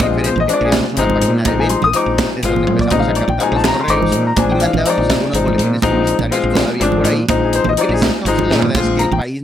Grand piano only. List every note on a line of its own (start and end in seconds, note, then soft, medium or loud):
0.00 0.32 F3 medium
0.00 0.32 G#3 medium
0.00 0.33 C4 medium
0.00 0.33 F4 medium
0.00 0.13 D#5 medium
0.17 0.26 G#4 medium
0.26 0.37 C5 medium
0.40 0.50 D#5 loud
0.48 0.81 F3 medium
0.48 0.81 G#3 medium
0.48 0.81 C4 medium
0.48 0.81 D4 medium
0.53 0.63 D5 medium
0.65 0.71 G#4 medium
0.97 1.29 F3 medium
0.97 1.30 G#3 medium
0.97 1.30 C4 medium
0.97 1.30 D#4 loud
1.46 1.78 F3 medium
1.46 1.78 G#3 medium
1.46 1.79 C4 medium
1.46 1.79 D#4 medium
1.46 1.58 D#5 medium
1.60 1.71 G#5 medium
1.70 1.82 C6 medium
1.84 1.95 D#6 loud
1.94 2.26 F3 medium
1.94 2.27 G#3 medium
1.94 2.27 C4 medium
1.94 2.27 D#4 medium
1.94 2.10 D6 medium
2.44 2.76 F3 medium
2.44 2.76 G#3 medium
2.44 2.76 C4 medium
2.44 2.76 F4 loud
2.81 2.92 D5 medium
2.91 3.24 F3 medium
2.91 3.24 G#3 medium
2.91 3.24 C4 medium
2.91 3.24 D#4 medium
2.91 3.00 D#5 medium
3.00 3.07 F5 medium
3.08 3.16 D#5 medium
3.16 3.28 D5 medium
3.29 3.41 G5 medium
3.40 3.72 F3 medium
3.40 3.73 G#3 medium
3.40 3.73 C4 medium
3.40 3.73 D#4 medium
3.40 3.53 G#5 medium
3.56 3.66 A5 medium
3.67 3.78 A#5 medium
3.81 3.91 C6 medium
3.89 4.21 F3 medium
3.89 4.21 G#3 medium
3.89 4.22 C4 medium
3.89 4.22 D#4 medium
3.89 4.23 D6 medium
4.27 4.38 A#5 medium
4.36 4.69 F3 medium
4.36 4.69 G#3 medium
4.36 4.70 C4 medium
4.36 4.70 D4 medium
4.36 4.50 G#5 medium
4.51 4.62 G5 medium
4.63 4.74 F5 medium
4.78 4.88 D#5 medium
4.85 5.18 F3 medium
4.85 5.18 G#3 medium
4.85 5.19 C4 medium
4.85 5.19 D#4 medium
4.90 6.30 D5 medium
5.33 5.66 F3 medium
5.33 5.67 G#3 medium
5.33 5.67 C4 medium
5.33 5.67 D#4 medium
5.82 6.15 F3 medium
5.82 6.15 G#3 medium
5.82 6.15 C4 medium
5.82 6.16 D#4 loud
6.31 6.64 F3 medium
6.31 6.64 G#3 medium
6.31 6.64 C4 medium
6.31 6.64 F4 loud
6.80 7.13 F3 loud
6.80 7.13 G#3 medium
6.80 7.13 C4 medium
6.80 7.13 D4 medium
7.29 7.61 F3 medium
7.29 7.62 G#3 medium
7.29 7.62 C4 medium
7.29 7.62 D#4 medium
7.45 7.55 G#4 medium
7.55 7.66 C5 medium
7.69 7.79 D#5 medium
7.78 8.10 F3 medium
7.78 8.10 G#3 medium
7.78 8.10 C4 medium
7.78 8.10 D#4 medium
7.78 7.91 D5 medium
7.94 8.00 G#4 medium
8.27 8.59 F3 medium
8.27 8.59 G#3 medium
8.27 8.59 C4 medium
8.27 8.60 D#4 loud
8.74 9.07 F3 medium
8.74 9.07 G#3 medium
8.74 9.08 C4 medium
8.74 9.08 F4 loud
8.99 9.11 A#5 medium
9.13 9.22 G5 medium